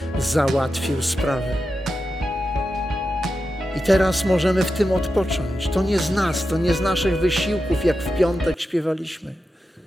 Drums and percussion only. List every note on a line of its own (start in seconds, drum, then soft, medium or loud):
0.14 kick medium
0.14 ride medium
0.32 ride soft
0.48 snare loud
0.48 clap medium
0.48 ride medium
0.48 tambourine medium
0.67 ride soft
0.84 open hi-hat medium
0.84 ride medium
1.01 ride soft
1.18 kick loud
1.18 hi-hat pedal medium
1.18 ride medium
1.52 kick medium
1.52 ride medium
1.70 ride soft
1.86 snare loud
1.86 clap medium
1.86 ride medium
1.86 tambourine medium
2.05 ride soft
2.21 kick medium
2.21 ride medium
2.39 ride soft
2.56 kick loud
2.56 ride medium
2.73 snare soft
2.73 ride soft
2.90 kick medium
2.90 ride soft
3.07 ride soft
3.24 snare loud
3.24 clap medium
3.24 tambourine medium
3.43 ride soft
3.59 ride medium
3.77 ride soft
3.93 kick loud
3.93 ride medium
4.11 ride soft
4.28 ride medium
4.45 ride soft
4.62 snare loud
4.62 clap loud
4.62 tambourine loud
4.96 kick loud
5.14 ride soft
5.31 kick loud
5.31 ride medium
5.65 kick loud
5.65 ride medium
5.82 ride soft
5.99 snare loud
5.99 clap medium
5.99 ride medium
5.99 tambourine medium
6.34 ride medium
6.51 ride soft
6.68 kick loud
6.85 ride soft
7.03 kick medium
7.03 ride medium
7.20 ride soft
7.37 snare loud
7.37 clap loud
7.37 tambourine medium
7.71 kick loud
7.71 ride medium
7.89 ride soft
8.06 kick loud
8.06 ride medium
8.24 snare soft
8.24 ride soft
8.40 kick medium
8.40 ride medium